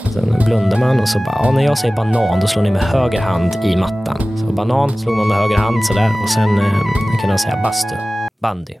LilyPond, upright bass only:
\new Staff \with { instrumentName = "Upright bass" } { \clef bass \time 4/4 \tempo 4 = 87 a,8 a,4. a,8 r4. | e,8 a,4 a,8 a,2 | a,8 a,4. a,8 r4. | }